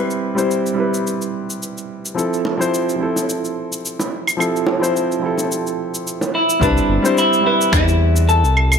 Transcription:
Already playing: grand piano G3 C4 E4 B4 C5
0.11 cabasa
0.35 grand piano G3 C4 E4 C5, cabasa
0.51 cabasa
0.66 cabasa
0.74 grand piano G3 C4
0.78 grand piano E4 B4
0.94 cabasa
1.07 cabasa
1.22 cabasa
1.50 cabasa
1.63 cabasa
1.78 cabasa
2.05 cabasa
2.15 grand piano F3 C4 E4 A4, cabasa
2.33 cabasa
2.45 high bongo
2.57 grand piano F3 C4 E4 C5
2.62 cabasa
2.74 cabasa
2.89 cabasa
2.96 grand piano F3 C4
3.00 grand piano E4 A4
3.16 high bongo, cabasa
3.29 cabasa
3.45 cabasa
3.72 cabasa
3.85 cabasa
4.00 high bongo, cabasa
4.27 cabasa, claves
4.37 grand piano F3 C4 E4 A4, claves
4.41 cabasa
4.56 cabasa
4.67 high bongo
4.79 grand piano F3 C4 E4 C5
4.84 cabasa
4.96 cabasa
5.12 cabasa
5.19 grand piano F3 C4
5.23 grand piano E4 A4
5.38 high bongo, cabasa
5.52 cabasa
5.67 cabasa
5.94 cabasa
6.07 cabasa
6.21 high bongo, cabasa
6.35 clean electric guitar E4
6.50 cabasa
6.60 analog synth bass C2, grand piano G3 C4 E4 B4, clean electric guitar D4, kick, cabasa
6.77 cabasa
6.89 analog synth bass G1
7.02 grand piano G3 C4 E4 C5, cabasa
7.18 clean electric guitar E4, cabasa
7.33 cabasa
7.41 grand piano G3 C4
7.45 grand piano E4 B4, clean electric guitar E4
7.61 cabasa
7.72 analog synth bass E2, clean electric guitar E4, finger snap, kick, cabasa
7.88 cabasa
8.16 cabasa
8.29 clean electric guitar A4, cabasa
8.43 analog synth bass C2, cabasa
8.57 claves
8.72 cabasa, claves

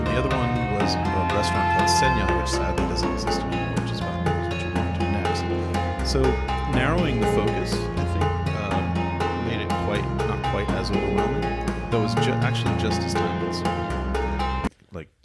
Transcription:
Already playing: nylon-string guitar D#3 A#3 D#4 F#4, trumpet A#3, flute D#5
0.06 analog synth bass C2, cuban tres C5, high conga, high timbale
0.29 trumpet D#4, flute F#5, muted nylon-string guitar stroke, high bongo, high conga, low conga, high timbale
0.55 nylon-string guitar D#4 F#4, cuban tres F#4, high conga
0.78 analog synth bass F2, nylon-string guitar C4 D#4 F#4, trumpet D#4, flute G#5, high bongo, low bongo, high conga, high timbale, low timbale
1.03 cuban tres C4, nylon-string guitar D#4 F#4, trumpet F4, flute A5, high conga
1.29 nylon-string guitar C3 F3 A3 C4 F4, cuban tres C4, high bongo, high conga, high timbale
1.54 nylon-string guitar A3 C4 F4, cuban tres A4, high conga
1.79 nylon-string guitar C3 F3 A3 C4 F4, cuban tres F4, high bongo, high conga, high timbale, low timbale
2.04 analog synth bass C2, cuban tres C5, high bongo, high conga
2.28 muted nylon-string guitar stroke, high bongo, high conga, high timbale
2.53 nylon-string guitar A3 C4 F4, cuban tres A4, high bongo, high conga, high timbale
2.77 analog synth bass A#1, nylon-string guitar C3 F3 A3 C4 F4, high bongo, high conga, low timbale
3.02 nylon-string guitar A3 C4 F4, cuban tres C#5, low bongo, high conga, low timbale
3.26 nylon-string guitar F3 G#3 C#4 F4, cowbell, high conga, low agogo
3.51 nylon-string guitar G#3 C#4 F4, cuban tres C#4, high conga, low agogo
3.75 nylon-string guitar F3 G#3 C#4 F4, cowbell, high conga, low timbale
4.00 analog synth bass F2, cuban tres F4, high conga
4.25 muted nylon-string guitar stroke, cowbell, high conga, low conga, low agogo
4.51 cuban tres C#4, high conga
4.74 analog synth bass F2, nylon-string guitar F3 G#3 C#4 F4, cowbell, high conga, low timbale, low agogo
4.99 nylon-string guitar G#3 C#4 F4, cuban tres D#4, high conga, low agogo
5.24 nylon-string guitar C3 D#3 A3 C4 F4, cuban tres C4, cowbell, high conga, low agogo
5.49 nylon-string guitar D#3 A3 C4 F4, high conga
5.74 nylon-string guitar D#3 A3 C4 F4, cuban tres F4, cowbell, high conga, low timbale, low agogo
5.98 analog synth bass C2, cowbell, high conga
6.23 cuban tres D#4, muted nylon-string guitar stroke, cowbell, high conga, low agogo
6.48 analog synth bass C2, cuban tres C4, high conga, low agogo
6.73 analog synth bass A#1, nylon-string guitar D#3 A3 C4 F4, cowbell, high conga, low timbale
6.97 nylon-string guitar D#3 A3 C4 F4, cuban tres G#4, high conga, low agogo
7.22 nylon-string guitar F3 G#3 C#4 F4, cowbell, high conga, low agogo
7.46 nylon-string guitar G#3 C#4 F4, cuban tres C#4, high conga, low agogo
7.71 nylon-string guitar F3 G#3 C#4 F4, cowbell, high conga, low timbale
7.97 analog synth bass F2, cuban tres F4, high conga
8.21 muted nylon-string guitar stroke, cowbell, high conga, low conga, low agogo
8.46 cuban tres C#4, high conga, low conga
8.70 analog synth bass F2, nylon-string guitar F3 G#3 C#4 F4, cowbell, high conga, low timbale, low agogo
8.95 nylon-string guitar G#3 C#4 F4, cuban tres D#4, high conga, low agogo
9.20 nylon-string guitar C3 D#3 A3 C4 F4, cuban tres C4, cowbell, high conga, low agogo
9.45 nylon-string guitar D#3 A3 C4 F4, high conga
9.69 nylon-string guitar D#3 A3 C4 F4, cuban tres F4, cowbell, high conga, low timbale, low agogo
9.94 analog synth bass C2, cowbell, high conga
10.19 cuban tres D#4, muted nylon-string guitar stroke, cowbell, low agogo
10.44 analog synth bass C2, cuban tres C4, high conga, low agogo
10.68 analog synth bass A#1, nylon-string guitar D#3 A3 C4 F4, cowbell, high conga, low timbale
10.93 nylon-string guitar D#3 A3 C4 F4, cuban tres G#4, high conga, low agogo
11.18 nylon-string guitar F3 G#3 C#4 F4, cowbell, high conga, low agogo
11.42 nylon-string guitar G#3 C#4 F4, cuban tres C#4, high conga, low agogo
11.67 nylon-string guitar F3 G#3 C#4 F4, cowbell, high conga, low timbale
11.92 analog synth bass A#2, cuban tres F4, high conga
12.16 muted nylon-string guitar stroke, cowbell, high conga, low conga, low agogo
12.42 cuban tres C#4, high conga, low conga
12.65 analog synth bass F2, nylon-string guitar F3 G#3 C#4 F4, cowbell, high conga, low timbale, low agogo
12.90 nylon-string guitar G#3 C#4 F4, cuban tres D#4, high conga, low agogo
13.15 nylon-string guitar C3 D#3 A3 C4 F4, cuban tres C4, cowbell, high conga, low agogo
13.40 nylon-string guitar D#3 A3 C4 F4, high conga
13.65 nylon-string guitar D#3 A3 C4 F4, cuban tres F4, cowbell, high conga, low timbale, low agogo
13.89 analog synth bass C2, cowbell, high conga
14.14 cuban tres D#4, muted nylon-string guitar stroke, cowbell, low agogo
14.39 cuban tres C4, high conga, low agogo
14.64 analog synth bass A#1, nylon-string guitar D#3, low timbale

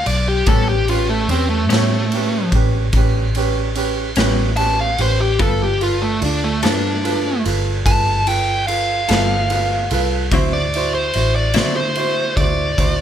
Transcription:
0.06 fingered electric bass B1, lead electric guitar D5, ride
0.28 lead electric guitar G4
0.46 fingered electric bass A1, clean electric guitar A2 G3 B3 C#4, grand piano C#4 G4 B4, lead electric guitar A4, kick, ride
0.69 lead electric guitar G4
0.88 grand piano C#4 G4 B4, lead electric guitar F4, ride
1.09 lead electric guitar A3
1.29 fingered electric bass E2, lead electric guitar C4, grand piano C#4 G4 B4, ride
1.50 lead electric guitar A3
1.69 fingered electric bass A2, clean electric guitar A2 G3 B3 C#4, lead electric guitar A3, grand piano C#4 G4, ride
1.73 grand piano C#5, snare
2.12 grand piano C#4 G4 B4, ride
2.52 fingered electric bass A1, grand piano C#4 G4 B4, kick, ride
2.93 fingered electric bass A1, grand piano C#4 G4, kick, ride
2.97 grand piano B4
3.35 grand piano C#4 G4 B4, ride
3.75 grand piano C#4 G4 B4, ride
4.16 fingered electric bass A1, clean electric guitar A2 G3 B3 C#4, grand piano C#4 G4 B4, snare, ride
4.56 grand piano C#4 G4 B4, lead electric guitar A5, ride
4.81 lead electric guitar F5
4.98 fingered electric bass A1, grand piano C#4 G4 B4, lead electric guitar C5, ride
5.20 lead electric guitar G4
5.39 fingered electric bass G1, clean electric guitar G3 B3 F4 A4, grand piano F4 A4 B4, lead electric guitar A4, kick, ride
5.63 lead electric guitar G4
5.80 grand piano F4 A4 B4, lead electric guitar F4, ride
6.02 lead electric guitar A3
6.21 fingered electric bass D2, lead electric guitar D4, grand piano F4 A4 D5, ride
6.44 lead electric guitar A3
6.63 fingered electric bass G2, clean electric guitar G3 B3 F4 A4, lead electric guitar D4, grand piano F4 A4 B4, snare, ride
7.04 grand piano F4 A4 B4, ride
7.45 fingered electric bass G1, grand piano F4 A4 B4, ride
7.86 fingered electric bass G1, grand piano F4 A4 B4, lead electric guitar A5, kick, ride
8.27 grand piano F4 A4 B4, lead electric guitar G5, ride
8.67 grand piano F4 A4 B4, lead electric guitar F5, ride
9.08 fingered electric bass G1, clean electric guitar G3 B3 F4 A4, grand piano F4 A4 B4, snare, ride
9.50 grand piano F4 A4 B4, ride
9.91 fingered electric bass C2, grand piano F4 A4 B4, ride
10.31 fingered electric bass D2, clean electric guitar D3 F#3 C4 E4, grand piano E4 F#4 C5, kick, ride
10.53 lead electric guitar D5
10.74 grand piano E4 F#4 C5, ride
10.95 lead electric guitar C5
11.13 fingered electric bass A1, grand piano E4 F#4 C5, ride
11.36 lead electric guitar D5
11.54 clean electric guitar D3 F#3 C4 E4, fingered electric bass D3, grand piano E4 F#4 C5, snare, ride
11.76 lead electric guitar C5
11.95 grand piano E4 F#4 C5, ride
12.37 fingered electric bass D2, grand piano E4 F#4 C5, lead electric guitar D5, kick, ride
12.78 fingered electric bass D2, grand piano E4 F#4 C5, kick, ride

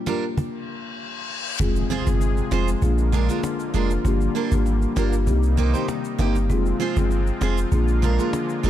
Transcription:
Already playing: analog synth pad A#2 F3 G3 D4 G4
0.06 steel-string acoustic guitar G3 D4 F4 A#4, marimba A#3 D4 F4 G4, cajon slap
0.37 cajon bass, cajon slap, reverse cymbal
1.60 sub bass F1, analog synth pad C3 F3 G#3 F4 G#4, marimba G#3 C4 F4 G#4, cajon bass, impact, shaker
1.76 shaker
1.90 steel-string acoustic guitar C4 F4 G#4 C5
2.06 sub bass G1, marimba G#3 C4 F4 G#4, cajon bass, shaker
2.21 cajon slap, shaker
2.37 shaker
2.51 sub bass F1, marimba G#3 C4 F4 G#4, steel-string acoustic guitar C4 F4 G#4 C5, cajon slap, shaker
2.68 shaker
2.82 sub bass A#1, analog synth pad D3 A#3, marimba A#3 D4 F4 G#4, cajon bass, shaker
2.98 shaker
3.12 steel-string acoustic guitar G#3 D4 F4 A#4, cajon bass, shaker
3.29 steel-string acoustic guitar G#3 D4 F4 A#4, marimba A#3 D4 F4 G#4, shaker
3.43 cajon slap, shaker
3.60 shaker
3.74 sub bass F1, steel-string acoustic guitar G#3 D4 F4 A#4, marimba A#3 D4 F4 G#4, shaker
3.90 shaker
4.04 sub bass G1, analog synth pad D3 G3, marimba A#3 D4 F4 G4, cajon bass, shaker
4.21 shaker
4.35 steel-string acoustic guitar A#3 D4 F4 A#4
4.51 sub bass G#1, marimba A#3 D4 F4 G4, cajon bass, shaker
4.66 cajon slap, shaker
4.82 shaker
4.96 sub bass G1, steel-string acoustic guitar A#3 D4 F4 A#4, marimba A#3 D4 F4 G4, cajon slap, shaker
5.13 shaker
5.27 sub bass C2, analog synth pad C3 D#3 D#4, marimba A#3 C4 D#4 G4, cajon bass, shaker
5.43 shaker
5.57 steel-string acoustic guitar A#3 D#4 G4 C5, cajon bass, cajon slap, shaker
5.74 marimba A#3 C4 D#4 G4, steel-string acoustic guitar A#3 D#4 G4 C5, shaker
5.88 cajon slap, shaker
6.05 shaker
6.18 sub bass G1, steel-string acoustic guitar A#3 D#4 G4 C5, marimba A#3 C4 D#4 G4, cajon bass, high timbale, shaker
6.35 cajon slap, shaker
6.49 sub bass F1, analog synth pad C3 F3 G#3 C4 F4, marimba G#3 C4 F4 G#4, cajon bass, swell, shaker
6.66 shaker
6.80 steel-string acoustic guitar C4 F4 G#4 C5
6.96 sub bass G1, marimba G#3 C4 F4 G#4, cajon bass, shaker
7.11 cajon slap, shaker
7.27 shaker
7.41 sub bass F1, marimba G#3 C4 F4 G#4, steel-string acoustic guitar C4 F4 G#4 C5, cajon slap, shaker
7.58 shaker
7.72 sub bass A#1, analog synth pad D3 G#3 A#3, marimba A#3 D4 F4 G#4, cajon bass, shaker
7.88 shaker
8.02 steel-string acoustic guitar G#3 D4 F4 A#4, cajon bass, shaker
8.18 steel-string acoustic guitar G#3 D4 F4 A#4, marimba A#3 D4 F4 G#4, shaker
8.33 cajon slap, shaker
8.49 shaker
8.63 sub bass F1, steel-string acoustic guitar G#3 D4 F4 A#4, marimba A#3 D4 F4 G#4, shaker

